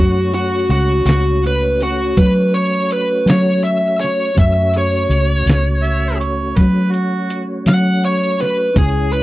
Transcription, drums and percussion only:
0.34 closed hi-hat
0.70 closed hi-hat
1.07 snare, closed hi-hat
1.44 closed hi-hat
1.81 closed hi-hat
2.17 kick, closed hi-hat
2.54 closed hi-hat
2.91 closed hi-hat
3.27 snare, closed hi-hat
3.65 closed hi-hat
4.02 snare, closed hi-hat
4.38 kick, closed hi-hat
4.74 closed hi-hat
5.11 closed hi-hat
5.47 snare, closed hi-hat
5.84 closed hi-hat
6.21 closed hi-hat
6.57 kick, snare, closed hi-hat
6.94 closed hi-hat
7.30 closed hi-hat
7.66 snare, closed hi-hat
8.04 closed hi-hat
8.40 snare, closed hi-hat
8.76 kick, closed hi-hat
9.13 closed hi-hat

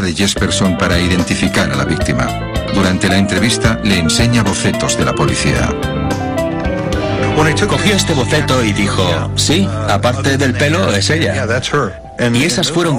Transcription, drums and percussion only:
0.37 kick, closed hi-hat
0.64 closed hi-hat
0.92 kick, closed hi-hat
1.19 snare, closed hi-hat
1.47 closed hi-hat
1.73 closed hi-hat
2.01 kick, closed hi-hat
2.29 closed hi-hat
2.56 kick, closed hi-hat
2.83 snare, closed hi-hat
3.11 closed hi-hat
3.37 closed hi-hat
3.64 kick, closed hi-hat
3.92 closed hi-hat
4.19 kick, closed hi-hat
4.46 snare, closed hi-hat
4.73 closed hi-hat
5.01 closed hi-hat
5.28 kick, closed hi-hat
5.56 closed hi-hat
5.83 kick, closed hi-hat
6.10 snare, closed hi-hat
6.38 closed hi-hat
6.65 kick
6.79 floor tom
6.93 kick, crash

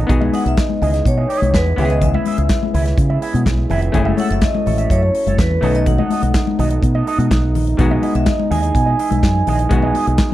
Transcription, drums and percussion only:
0.09 kick, closed hi-hat, muted conga, low conga
0.21 muted conga, high conga
0.33 open hi-hat, high conga
0.46 closed hi-hat, high conga
0.57 kick, snare, clap, closed hi-hat, muted conga
0.70 muted conga, high conga
0.82 open hi-hat, low conga
0.94 snare, closed hi-hat
1.05 kick, closed hi-hat, muted conga
1.18 muted conga
1.30 open hi-hat
1.42 closed hi-hat, high conga
1.54 kick, snare, clap, closed hi-hat, muted conga
1.66 muted conga
1.78 open hi-hat, low conga
1.90 closed hi-hat
2.02 kick, closed hi-hat, low conga
2.14 muted conga, high conga
2.26 open hi-hat, high conga
2.38 closed hi-hat, high conga
2.49 kick, snare, clap, closed hi-hat, muted conga
2.63 muted conga, high conga
2.74 open hi-hat, low conga
2.86 snare, closed hi-hat
2.98 kick, closed hi-hat, muted conga
3.10 muted conga
3.22 open hi-hat
3.34 closed hi-hat, high conga
3.46 kick, snare, clap, closed hi-hat, muted conga
3.58 muted conga
3.70 open hi-hat, low conga
3.82 closed hi-hat
3.94 kick, closed hi-hat, muted conga, low conga
4.05 high conga
4.17 open hi-hat, high conga
4.30 closed hi-hat, high conga
4.42 kick, snare, clap, closed hi-hat, muted conga
4.55 muted conga, high conga
4.66 open hi-hat, low conga
4.78 closed hi-hat
4.90 kick, closed hi-hat, muted conga
5.03 muted conga
5.15 open hi-hat
5.27 closed hi-hat, high conga
5.38 kick, snare, clap, closed hi-hat
5.51 muted conga
5.62 open hi-hat, low conga
5.75 closed hi-hat
5.86 kick, closed hi-hat, muted conga, low conga
5.98 high conga
6.10 open hi-hat, high conga
6.23 closed hi-hat, high conga
6.34 kick, snare, clap, closed hi-hat, muted conga
6.47 muted conga, high conga
6.59 open hi-hat, low conga
6.71 closed hi-hat
6.83 kick, closed hi-hat, muted conga
6.95 muted conga
7.07 open hi-hat
7.19 closed hi-hat, high conga
7.31 kick, snare, clap, closed hi-hat, muted conga
7.43 muted conga
7.55 open hi-hat, low conga
7.67 closed hi-hat
7.79 kick, closed hi-hat, low conga
7.91 muted conga, high conga
8.03 open hi-hat, high conga
8.15 closed hi-hat, high conga
8.26 kick, snare, clap, closed hi-hat, muted conga
8.39 muted conga, high conga
8.52 open hi-hat, low conga
8.63 closed hi-hat
8.75 kick, closed hi-hat, muted conga
8.87 muted conga
8.99 open hi-hat
9.11 closed hi-hat, high conga
9.23 kick, snare, clap, closed hi-hat, muted conga
9.35 muted conga
9.47 open hi-hat, low conga
9.59 closed hi-hat
9.71 kick, closed hi-hat, muted conga, low conga
9.82 muted conga, high conga
9.95 open hi-hat, high conga
10.07 closed hi-hat, high conga
10.18 kick, snare, clap, closed hi-hat, muted conga

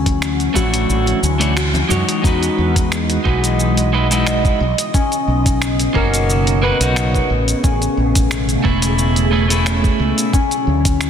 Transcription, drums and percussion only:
0.06 kick, closed hi-hat, high conga, shaker
0.22 finger snap, shaker
0.40 closed hi-hat, shaker
0.55 kick, high conga, shaker
0.74 closed hi-hat, shaker
0.90 shaker
1.06 closed hi-hat, high conga, shaker
1.23 shaker
1.41 closed hi-hat, shaker
1.57 finger snap, shaker
1.74 closed hi-hat, high conga, shaker
1.90 low conga, shaker
2.09 closed hi-hat, shaker
2.24 kick, shaker
2.43 closed hi-hat, shaker
2.76 kick, closed hi-hat, shaker
2.92 finger snap, shaker
3.10 closed hi-hat, shaker
3.26 kick
3.44 closed hi-hat, shaker
3.60 shaker
3.77 closed hi-hat, shaker
4.11 closed hi-hat, shaker
4.27 finger snap, shaker
4.45 kick, shaker
4.78 closed hi-hat, shaker
4.94 kick, shaker
5.12 closed hi-hat, shaker
5.46 kick, closed hi-hat, shaker
5.62 finger snap, shaker
5.79 closed hi-hat, shaker
5.95 kick
6.14 closed hi-hat, shaker
6.30 shaker
6.47 closed hi-hat, shaker
6.81 closed hi-hat, shaker
6.96 finger snap, shaker
7.15 kick, shaker
7.48 closed hi-hat, shaker
7.64 kick, shaker
7.82 closed hi-hat, shaker
8.15 kick, closed hi-hat, shaker
8.31 finger snap, shaker
8.49 closed hi-hat, shaker
8.65 kick
8.82 closed hi-hat, shaker
8.98 shaker
9.16 closed hi-hat, shaker
9.50 closed hi-hat, shaker
9.66 finger snap, shaker
9.84 kick, shaker
10.18 closed hi-hat, shaker
10.33 kick, shaker
10.51 closed hi-hat, shaker
10.85 kick, closed hi-hat, shaker
11.01 finger snap, shaker

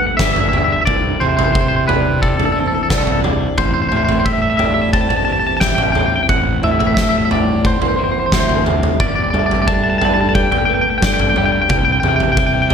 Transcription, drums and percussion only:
0.19 kick, snare
0.36 floor tom
0.53 mid tom
0.87 kick, floor tom
1.21 mid tom
1.39 floor tom
1.55 kick
1.89 floor tom, mid tom
2.23 kick
2.39 floor tom
2.90 kick, snare
3.07 floor tom
3.24 mid tom
3.58 kick, floor tom
3.92 mid tom
4.09 floor tom
4.26 kick
4.59 floor tom, mid tom
4.93 kick
5.10 floor tom
5.61 kick, snare
5.78 floor tom
5.95 mid tom
6.29 kick, floor tom
6.63 mid tom
6.80 floor tom
6.97 kick, snare
7.31 floor tom, mid tom
7.65 kick
7.82 floor tom
8.32 kick, snare
8.49 floor tom
8.66 mid tom
8.83 mid tom
9.00 kick, floor tom
9.34 mid tom
9.51 floor tom
9.68 kick
10.01 floor tom, mid tom
10.35 kick
10.52 floor tom
11.02 kick, snare
11.20 floor tom
11.36 mid tom
11.69 kick, floor tom
12.03 mid tom
12.20 floor tom
12.37 kick

